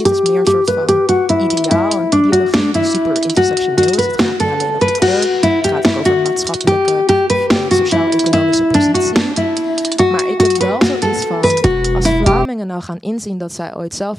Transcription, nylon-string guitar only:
0.05 0.44 G4 loud
0.47 0.63 G4 loud
0.68 0.83 B4 medium
0.88 1.04 G4 medium
1.09 1.24 F#4 medium
1.30 1.68 E4 medium
1.71 2.10 E4 loud
2.12 2.28 D4 medium
2.32 2.48 F#4 medium
2.54 2.69 D4 medium
2.75 3.33 E4 medium
3.37 3.76 F#4 loud
3.77 3.93 F#4 medium
3.98 4.14 B4 medium
4.20 4.35 F#4 medium
4.40 4.79 A4 medium
4.81 4.97 B4 medium
5.02 5.41 F#4 loud
5.43 5.59 E4 medium
5.64 5.80 G4 medium
5.85 6.01 E4 medium
6.06 6.64 F#4 medium
6.67 7.06 G4 loud
7.09 7.25 G4 loud
7.30 7.45 B4 medium
7.51 7.66 G4 medium
7.71 7.87 F#4 medium
7.92 8.31 E4 medium
8.33 8.72 E4 loud
8.74 8.90 D4 medium
8.94 9.10 F#4 medium
9.16 9.31 D4 medium
9.37 9.95 E4 medium
9.99 10.38 F#4 loud
10.40 10.55 F#4 medium
10.61 10.76 B4 medium
10.82 10.97 F#4 medium
11.02 11.41 A4 medium
11.44 11.59 B4 medium
11.64 12.03 F#4 loud
12.05 12.21 E4 medium
12.26 12.42 G4 medium

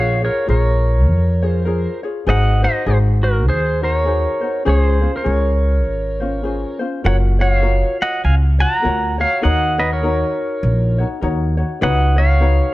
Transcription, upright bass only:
0.00 0.27 A#1 medium
0.49 1.08 A#1 medium
1.08 1.85 F2 medium
2.27 2.65 G#1 medium
2.86 3.47 G#1 medium
3.47 4.25 D#2 medium
4.66 5.05 C#2 medium
5.26 5.86 C#2 medium
5.86 6.63 G#1 medium
7.05 7.82 F#1 medium
8.24 8.63 C#2 medium
8.85 9.23 D2 medium
9.45 10.22 D#2 medium
10.63 11.01 A#1 loud
11.22 11.61 D#2 medium
11.82 12.59 C#2 loud

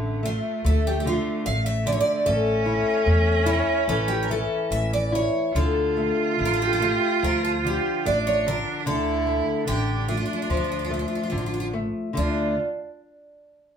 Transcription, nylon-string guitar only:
0.00 0.22 D3 soft
0.23 0.63 A3 medium
0.65 1.45 A3 medium
1.06 1.45 D3 medium
1.46 1.85 A3 medium
1.86 2.25 D3 medium
2.26 3.05 A3 medium
2.66 3.05 E4 medium
3.06 3.46 A3 medium
3.46 3.86 E4 medium
3.89 5.51 E3 medium
4.30 4.70 E4 medium
4.71 5.12 A3 soft
5.12 5.54 E4 medium
5.55 6.38 D3 medium
5.97 6.38 A3 medium
6.39 6.80 D3 medium
6.80 7.22 A3 medium
7.23 8.83 F3 medium
7.64 8.05 D3 medium
8.05 8.46 A3 medium
8.46 8.85 D3 medium
8.86 9.66 D3 medium
9.27 9.66 A3 medium
9.67 10.07 D3 medium
10.08 10.48 A3 medium
10.50 12.12 F3 medium
10.90 11.31 A3 medium
11.31 11.72 D3 medium
11.73 12.14 A3 medium
12.13 12.53 D3 soft
12.13 12.54 A3 medium

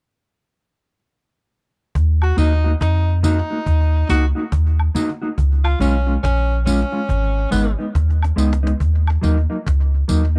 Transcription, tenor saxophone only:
2.23 2.35 F#4 medium
2.38 2.72 D#4 medium
2.81 3.15 D#4 medium
3.24 4.06 D#4 medium
4.10 4.26 F#4 medium
5.64 5.77 F4 medium
5.81 6.15 C#4 medium
6.23 6.58 C#4 loud
6.65 7.47 C#4 medium
7.51 7.73 B3 medium

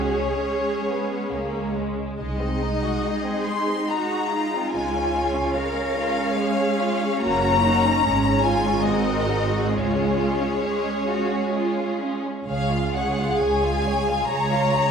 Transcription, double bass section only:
0.00 0.28 C#2 soft
1.31 2.04 C#2 soft
2.19 2.91 C2 soft
4.74 5.42 C#2 soft
7.24 7.91 F#1 soft
8.05 8.73 G#1 medium
8.87 9.59 G#1 medium
9.75 10.49 C#2 soft
12.49 13.31 C#2 medium
13.42 14.21 C#2 soft
14.31 14.91 C#2 soft

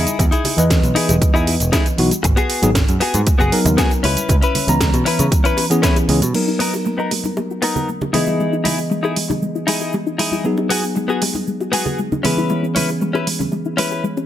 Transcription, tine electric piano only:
0.57 1.95 E3 medium
0.57 1.96 B3 medium
0.57 1.96 B4 medium
0.57 1.96 D#5 medium
1.98 2.09 E3 medium
1.98 2.09 B3 medium
1.98 2.09 D#4 medium
1.98 2.09 F#4 medium
2.62 2.69 F#3 medium
2.62 2.69 B3 medium
2.62 2.69 D#4 medium
2.62 2.70 G#4 medium
3.52 4.02 F#3 medium
3.52 4.02 B3 medium
3.52 4.02 D#4 medium
3.52 4.03 A#4 medium
4.67 5.68 E3 medium
4.67 5.68 B3 medium
4.67 5.68 C#4 medium
4.67 5.69 A#5 medium
5.70 6.06 E3 medium
5.70 6.06 B3 medium
5.70 6.06 C#4 medium
5.70 6.06 G#4 medium
6.08 6.19 E3 medium
6.08 6.19 B3 medium
6.08 6.20 C#4 medium
6.08 6.20 G#4 medium
6.33 8.10 F#3 medium
6.33 8.11 B3 medium
6.33 8.11 D#4 medium
6.33 8.11 A#4 medium
8.13 10.41 E3 medium
8.13 10.42 B3 medium
8.13 10.42 G#4 medium
8.13 10.42 D#5 medium
10.44 12.21 F#3 medium
10.44 12.21 B3 medium
10.44 12.22 D#4 medium
10.44 12.22 G#4 medium
12.24 14.26 E3 medium
12.24 14.26 B3 medium
12.24 14.26 C#4 medium
12.24 14.26 G#4 medium

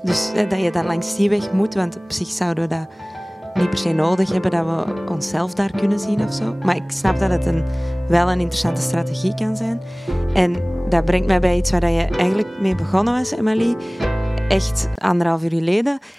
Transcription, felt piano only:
0.00 0.11 F3 medium
0.00 0.12 C4 medium
0.00 0.11 D4 medium
0.00 0.09 G4 medium
0.00 0.10 B4 medium
0.00 0.11 C5 medium
0.08 0.58 A3 loud
0.08 0.59 E4 medium
0.08 0.59 G4 loud
0.08 0.60 B4 loud
0.08 0.60 C5 loud
0.80 1.28 A3 medium
0.80 1.28 E4 medium
0.80 1.29 G4 medium
0.80 1.29 B4 medium
0.80 1.29 C5 medium
1.38 2.68 A3 medium
1.38 2.69 E4 medium
1.38 2.69 G4 medium
1.38 2.70 B4 medium
1.43 2.70 D5 medium
2.71 2.98 G5 medium
2.99 3.13 A5 medium
3.15 3.41 G5 medium
3.42 3.83 E5 medium
3.55 4.06 G3 loud
3.55 4.07 D4 loud
3.55 4.07 F4 loud
3.55 4.07 A4 loud
3.55 4.08 C5 loud
4.28 4.75 G3 medium
4.28 4.76 D4 medium
4.28 4.76 F4 medium
4.28 4.77 A4 medium
4.28 4.77 C5 medium
4.86 5.57 G3 medium
4.86 5.58 D4 medium
4.86 5.58 F4 medium
4.86 5.59 A4 medium
4.86 4.97 C5 medium
4.97 5.63 D5 medium
5.74 6.18 G3 medium
5.74 6.18 D4 medium
5.74 6.18 F4 medium
5.74 6.19 A4 medium
5.74 6.20 D5 medium
6.03 6.17 E5 medium
6.17 6.93 C#3 medium
6.17 6.93 C#4 medium
6.17 6.93 D#4 medium
6.17 6.94 F4 medium
6.17 6.94 C5 medium
6.17 6.59 F5 medium
6.62 7.02 G#5 medium
7.04 8.23 C3 medium
7.04 8.23 C4 medium
7.04 8.24 D4 medium
7.04 8.24 E4 loud
7.04 8.25 C5 loud
8.64 9.92 C3 medium
8.64 9.92 C4 medium
8.64 9.93 D4 medium
8.64 9.93 E4 medium
8.64 9.94 D5 medium
10.08 11.50 F3 medium
10.08 11.51 C4 medium
10.08 11.51 D4 medium
10.08 11.52 G4 medium
10.08 11.52 A4 medium
12.10 13.18 F3 medium
12.10 13.18 C4 medium
12.10 13.19 D4 medium
12.10 13.19 G4 medium
12.10 13.20 B4 loud
13.57 13.93 F3 medium
13.57 13.93 C4 medium
13.57 13.94 D4 medium
13.57 13.94 G4 medium
13.57 13.94 A4 medium
14.00 14.96 A3 loud
14.00 14.96 E4 loud
14.00 14.96 G4 loud
14.00 14.96 B4 loud
14.00 14.96 C5 loud

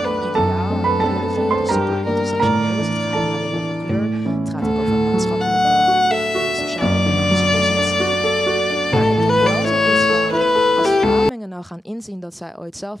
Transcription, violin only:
0.05 0.39 B4 medium
0.38 1.71 A4 medium
1.70 2.05 G4 medium
2.05 2.44 A#4 medium
2.42 4.25 D5 medium
4.62 5.42 A4 medium
5.40 6.12 F#5 medium
6.11 6.79 E5 medium
6.80 8.94 D5 medium
8.93 9.31 A4 medium
9.29 9.48 B4 medium
9.46 9.66 D5 medium
9.64 10.31 C#5 medium
10.32 10.87 B4 medium
10.85 11.05 G4 medium
11.03 11.29 A4 loud

